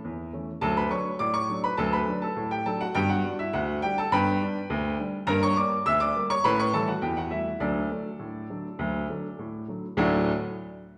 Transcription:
0.04 0.29 E2 medium
0.33 0.49 E3 soft
0.33 0.50 A3 medium
0.33 0.50 C#4 soft
0.61 0.87 D2 loud
0.61 0.80 F#3 medium
0.61 0.76 A4 medium
0.61 0.77 A5 loud
0.77 0.91 B4 medium
0.77 0.92 B5 loud
0.91 1.07 F#3 medium
0.91 1.08 A3 medium
0.91 1.08 D4 medium
0.91 1.19 C#5 medium
0.91 1.15 C#6 loud
1.19 1.45 A2 medium
1.19 1.34 D5 medium
1.19 1.35 D6 loud
1.34 1.63 C#5 medium
1.34 1.62 C#6 loud
1.49 1.66 F#3 medium
1.49 1.66 A3 soft
1.49 1.66 D4 medium
1.64 1.78 B4 medium
1.64 1.79 B5 loud
1.77 2.03 D2 loud
1.77 1.96 F#3 medium
1.77 1.93 A4 loud
1.77 1.93 A5 loud
1.93 2.21 B4 medium
1.93 2.17 B5 loud
2.08 2.24 F#3 medium
2.08 2.24 A3 medium
2.08 2.24 D4 medium
2.22 2.50 A4 medium
2.22 2.50 A5 medium
2.36 2.62 A2 medium
2.51 2.66 G4 medium
2.51 2.66 G5 loud
2.66 2.82 F#3 medium
2.66 2.82 A3 medium
2.66 2.83 D4 medium
2.66 2.80 A4 medium
2.66 2.81 A5 loud
2.81 2.95 F#4 medium
2.81 2.95 F#5 loud
2.95 3.20 G2 loud
2.95 3.12 B3 medium
2.95 3.09 G4 loud
2.95 3.10 G5 loud
3.09 3.38 F#4 medium
3.09 3.33 F#5 loud
3.24 3.40 G3 medium
3.24 3.41 D4 medium
3.39 3.53 E4 medium
3.39 3.54 E5 loud
3.53 3.78 D2 loud
3.53 3.81 F#4 medium
3.53 3.81 F#5 loud
3.82 3.99 G3 medium
3.82 3.99 D4 medium
3.82 3.97 G4 medium
3.82 3.97 G5 loud
3.98 4.12 A4 medium
3.98 4.12 A5 loud
4.12 4.37 G2 loud
4.12 4.30 B3 medium
4.12 4.96 B4 loud
4.12 4.96 G5 loud
4.12 4.95 B5 loud
4.41 4.57 G3 medium
4.41 4.57 D4 medium
4.70 4.95 D2 loud
4.99 5.15 G3 medium
4.99 5.15 D4 medium
5.27 5.52 G2 loud
5.27 5.45 A#3 loud
5.27 5.42 A#4 loud
5.27 5.42 A#5 loud
5.43 5.57 C#5 medium
5.43 5.57 C#6 loud
5.56 5.73 G3 medium
5.56 5.73 A#3 medium
5.56 5.84 D5 medium
5.56 5.84 D6 loud
5.86 6.11 D2 loud
5.86 6.00 E5 loud
5.86 6.00 E6 loud
6.00 6.28 D5 medium
6.00 6.24 D6 loud
6.16 6.31 G3 medium
6.16 6.32 A#3 medium
6.30 6.44 C#5 loud
6.30 6.44 C#6 loud
6.44 6.69 A2 loud
6.44 6.62 C#4 medium
6.44 6.58 B4 loud
6.44 6.59 B5 loud
6.60 6.73 C#5 medium
6.60 6.74 C#6 loud
6.73 6.89 E3 medium
6.73 6.90 G3 medium
6.73 6.90 A3 medium
6.73 6.87 A4 medium
6.73 6.88 A5 loud
6.88 7.02 F#4 medium
6.88 7.02 F#5 loud
7.02 7.27 E2 medium
7.02 7.16 G4 medium
7.02 7.17 G5 medium
7.17 7.31 F#4 medium
7.17 7.32 F#5 loud
7.31 7.47 E3 soft
7.31 7.48 G3 soft
7.31 7.48 A3 medium
7.31 7.59 E4 medium
7.31 7.59 E5 medium
7.60 7.86 D2 medium
7.60 7.78 F#3 medium
7.60 9.64 D4 medium
7.60 9.64 A4 medium
7.60 9.63 D5 loud
7.90 8.06 D3 soft
7.90 8.07 F#3 soft
7.90 8.07 A3 medium
8.19 8.45 A2 medium
8.50 8.66 D3 soft
8.50 8.66 F#3 soft
8.50 8.66 A3 soft
8.79 9.04 D2 loud
8.79 8.97 F#3 medium
9.09 9.25 D3 soft
9.09 9.25 F#3 soft
9.09 9.26 A3 medium
9.39 9.64 A2 medium
9.68 9.84 D3 soft
9.68 9.85 F#3 soft
9.68 9.85 A3 soft
9.97 10.30 D2 loud
9.97 10.30 A2 loud
9.97 10.30 F#3 loud
9.97 10.30 A3 loud
9.97 10.30 D4 loud
9.97 10.30 F#4 loud

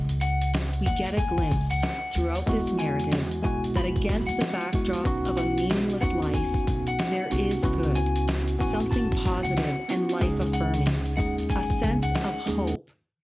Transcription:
0.00 0.82 C#2 loud
0.09 closed hi-hat soft
0.21 0.50 F#5 medium
0.21 closed hi-hat medium
0.41 closed hi-hat medium
0.54 snare loud
0.54 closed hi-hat medium
0.73 closed hi-hat soft
0.86 1.44 D#2 medium
0.86 1.04 F#5 medium
0.86 kick loud
0.86 closed hi-hat medium
1.06 closed hi-hat medium
1.17 1.66 G#5 medium
1.17 kick medium
1.17 closed hi-hat loud
1.38 kick loud
1.38 closed hi-hat soft
1.51 1.80 C#2 loud
1.51 kick loud
1.51 closed hi-hat medium
1.70 2.43 F#5 medium
1.70 closed hi-hat medium
1.83 snare loud
1.83 closed hi-hat medium
2.15 2.44 D#2 medium
2.15 closed hi-hat medium
2.35 closed hi-hat medium
2.46 3.40 E2 loud
2.46 3.37 G#3 medium
2.46 3.38 B3 medium
2.46 3.38 E4 medium
2.46 3.39 F#4 loud
2.46 kick loud
2.46 closed hi-hat loud
2.67 closed hi-hat soft
2.79 3.08 G#5 medium
2.79 closed hi-hat medium
2.99 closed hi-hat medium
3.12 snare loud
3.12 closed hi-hat medium
3.31 closed hi-hat soft
3.42 4.24 B1 medium
3.42 4.64 G#3 medium
3.42 4.64 B3 medium
3.42 4.65 E4 medium
3.42 4.65 F#4 loud
3.42 3.61 G#5 medium
3.42 kick loud
3.42 closed hi-hat medium
3.64 closed hi-hat soft
3.76 4.25 B5 medium
3.76 kick medium
3.76 closed hi-hat loud
3.96 kick loud
3.96 closed hi-hat soft
4.09 kick loud
4.09 snare soft
4.09 closed hi-hat medium
4.27 4.39 D#2 medium
4.27 5.00 F#5 medium
4.27 closed hi-hat medium
4.41 snare loud
4.41 closed hi-hat medium
4.61 closed hi-hat soft
4.73 5.03 G#3 medium
4.73 5.03 B3 medium
4.73 5.04 E4 medium
4.73 5.04 F#4 medium
4.73 kick medium
4.73 closed hi-hat medium
4.93 closed hi-hat medium
5.04 5.98 B1 loud
5.04 5.95 B3 medium
5.04 5.96 C#4 medium
5.04 5.96 D#4 medium
5.04 5.97 F#4 loud
5.04 kick loud
5.04 closed hi-hat loud
5.25 closed hi-hat soft
5.37 5.66 F#5 medium
5.37 closed hi-hat medium
5.58 closed hi-hat medium
5.70 snare loud
5.70 closed hi-hat medium
5.90 closed hi-hat soft
6.01 6.60 D#2 medium
6.01 7.22 B3 loud
6.01 7.23 C#4 medium
6.01 7.23 D#4 medium
6.01 7.24 F#4 loud
6.01 6.19 F#5 medium
6.01 kick loud
6.01 closed hi-hat medium
6.22 closed hi-hat soft
6.34 6.83 G#5 medium
6.34 kick medium
6.34 closed hi-hat loud
6.54 kick loud
6.54 closed hi-hat soft
6.67 6.96 B1 loud
6.67 kick loud
6.67 closed hi-hat medium
6.87 7.60 F#5 medium
6.87 closed hi-hat medium
6.99 snare loud
6.99 closed hi-hat medium
7.30 7.60 C2 medium
7.30 7.60 B3 medium
7.30 7.61 C#4 medium
7.30 7.61 D#4 medium
7.30 7.62 F#4 medium
7.30 closed hi-hat medium
7.51 closed hi-hat soft
7.62 8.56 C#2 loud
7.62 8.53 B3 medium
7.62 8.54 C#4 medium
7.62 8.54 E4 medium
7.62 8.55 F#4 loud
7.62 kick loud
7.62 closed hi-hat loud
7.83 closed hi-hat soft
7.95 8.24 G#5 medium
7.95 closed hi-hat medium
8.16 closed hi-hat medium
8.28 snare loud
8.28 closed hi-hat medium
8.48 closed hi-hat soft
8.58 9.40 A1 medium
8.58 9.80 B3 medium
8.58 9.81 C#4 medium
8.58 9.81 E4 medium
8.58 9.81 F#4 loud
8.58 8.78 G#5 medium
8.58 kick loud
8.58 closed hi-hat medium
8.80 closed hi-hat medium
8.91 9.40 A5 medium
8.91 kick medium
8.91 closed hi-hat loud
9.12 kick loud
9.12 closed hi-hat soft
9.25 kick loud
9.25 snare soft
9.25 closed hi-hat medium
9.43 9.56 C#2 medium
9.43 10.17 F#5 medium
9.43 closed hi-hat medium
9.57 snare loud
9.57 closed hi-hat medium
9.88 10.19 B3 medium
9.88 10.19 C#4 medium
9.88 10.20 E4 medium
9.88 10.20 F#4 medium
9.88 closed hi-hat medium
10.09 closed hi-hat soft
10.20 11.14 C#2 loud
10.20 11.11 G#3 medium
10.20 11.12 C#4 medium
10.20 11.12 D#4 medium
10.20 11.13 G#4 loud
10.20 kick loud
10.20 closed hi-hat loud
10.41 closed hi-hat soft
10.53 10.82 F#5 medium
10.53 closed hi-hat medium
10.74 closed hi-hat medium
10.86 snare loud
10.86 closed hi-hat medium
11.06 closed hi-hat soft
11.17 11.76 D#2 medium
11.17 12.38 G#3 medium
11.17 12.39 C#4 medium
11.17 12.39 D#4 medium
11.17 12.40 G#4 loud
11.17 11.35 F#5 medium
11.17 kick loud
11.17 closed hi-hat medium
11.38 closed hi-hat soft
11.50 11.99 G#5 medium
11.50 kick medium
11.50 closed hi-hat loud
11.70 kick loud
11.70 closed hi-hat soft
11.83 12.12 C#2 loud
11.83 kick loud
11.83 closed hi-hat medium
12.03 12.76 F#5 medium
12.03 closed hi-hat medium
12.15 snare loud
12.15 closed hi-hat medium
12.46 12.76 D#2 medium
12.46 12.76 G#3 medium
12.46 12.76 C#4 medium
12.46 12.76 D#4 medium
12.46 12.76 G#4 medium
12.46 closed hi-hat medium
12.67 closed hi-hat soft

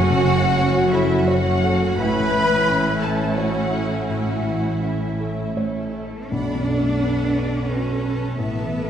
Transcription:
0.00 2.00 F#1 loud
0.00 1.96 F#2 medium
0.00 2.00 F#2 loud
0.00 2.03 F#2 medium
0.00 1.61 F#3 medium
0.00 0.11 A3 medium
0.00 0.24 A3 medium
0.00 0.41 C#4 medium
0.00 1.95 C#4 medium
0.00 1.96 C#4 loud
0.00 0.57 F#4 medium
0.00 0.92 F#4 loud
0.00 0.93 F#4 loud
0.00 1.95 F#4 medium
0.00 1.96 F#4 loud
0.00 0.91 C#5 medium
0.00 0.91 F#5 loud
0.00 0.93 F#5 loud
0.00 1.09 F#5 medium
0.08 2.03 C#3 medium
0.24 0.79 C#3 medium
0.24 1.80 A3 medium
0.42 2.50 C#4 medium
0.58 1.13 C#4 medium
0.58 1.62 F#4 medium
0.75 1.44 A4 medium
0.91 1.27 E4 medium
0.91 1.26 E4 medium
0.91 1.49 A4 medium
0.91 1.26 C#5 medium
0.91 1.27 E5 loud
0.91 1.29 E5 medium
1.10 2.03 F#5 medium
1.26 1.81 F#4 medium
1.26 2.00 F#4 medium
1.26 3.01 C#5 medium
1.26 1.85 C#5 medium
1.26 1.70 F#5 medium
1.26 2.00 F#5 loud
1.45 2.85 A4 medium
1.63 2.02 F#4 medium
1.63 2.00 A4 medium
1.81 2.33 A3 medium
1.98 6.06 A1 medium
1.98 5.52 A2 medium
1.98 4.07 A2 medium
1.98 4.05 A2 medium
1.98 5.92 C#4 medium
1.98 6.06 C#4 medium
1.98 5.96 E4 medium
1.98 6.06 E4 medium
1.98 3.02 B4 loud
1.98 3.04 B5 loud
1.98 3.00 B5 loud
2.18 4.26 E3 medium
2.35 2.89 E3 soft
2.35 3.90 A3 medium
2.52 4.62 C#4 medium
2.69 3.23 C#4 medium
2.69 3.71 E4 medium
2.86 3.53 A4 medium
3.00 3.38 A4 medium
3.00 3.37 A4 medium
3.00 3.59 A4 medium
3.00 3.35 C#5 medium
3.00 3.37 A5 medium
3.20 5.37 E5 medium
3.36 3.83 F#4 medium
3.36 4.07 F#4 medium
3.36 5.18 C#5 medium
3.36 3.95 C#5 medium
3.36 3.83 F#5 medium
3.36 4.08 F#5 loud
3.55 4.99 A4 soft
3.72 4.81 E4 medium
3.72 4.31 A4 soft
3.91 4.44 A3 soft
4.08 6.34 A2 medium
4.08 6.28 A2 medium
4.08 4.84 F#4 medium
4.08 4.81 F#4 medium
4.08 4.85 F#5 medium
4.08 4.81 F#5 medium
4.27 6.34 E3 soft
4.45 5.05 E3 soft
4.45 6.11 A3 soft
4.63 6.34 C#4 soft
4.82 5.42 C#4 soft
4.82 5.56 E4 soft
4.82 5.93 E4 soft
4.82 5.57 E4 soft
4.82 5.56 E5 medium
4.82 5.57 E5 soft
5.00 5.74 A4 soft
5.19 5.79 A4 soft
5.19 5.55 C#5 soft
5.38 6.34 E5 soft
5.55 6.27 A3 medium
5.55 6.27 A4 medium
5.55 6.34 C#5 soft
5.55 6.17 C#5 soft
5.75 7.16 A4 soft
5.94 6.34 E4 soft
5.94 6.31 A4 soft
6.12 6.66 A3 soft
6.30 8.33 B1 medium
6.30 8.34 B1 medium
6.30 8.39 B2 medium
6.30 7.67 D4 medium
6.30 7.64 A4 medium
6.30 7.67 D5 medium
6.30 6.96 D5 medium
6.30 6.65 F#5 medium
6.30 6.64 B5 medium
6.49 8.18 F#3 soft
6.56 6.92 F#2 soft
6.66 8.69 A3 soft
6.66 7.68 F#5 medium
6.78 7.14 A3 soft
6.83 8.02 B3 soft
7.00 7.37 B3 soft
7.00 7.34 B4 soft
7.00 7.34 B4 medium
7.17 7.84 A4 soft
7.24 7.60 B4 soft
7.35 7.66 B4 medium
7.35 7.69 D5 medium
7.47 7.82 A4 soft
7.51 8.89 B5 soft
7.67 8.37 C#4 medium
7.67 8.03 F#4 medium
7.67 8.89 B4 soft
7.67 8.38 B4 soft
7.67 8.06 B4 soft
7.67 8.37 C#5 medium
7.67 8.36 A5 soft
7.86 8.89 A4 soft
7.92 8.29 A4 soft
8.03 8.89 B3 soft
8.03 8.36 A4 medium
8.16 8.40 F#3 soft
8.16 8.38 B4 soft
8.36 8.89 A1 medium
8.36 8.89 A2 medium
8.36 8.89 B3 medium
8.36 8.89 A4 medium
8.36 8.89 B4 medium
8.36 8.70 E5 medium
8.36 8.89 A5 medium
8.53 8.89 E3 soft
8.61 8.89 E3 soft
8.70 8.89 A3 soft
8.70 8.89 E5 medium
8.84 8.89 A3 soft

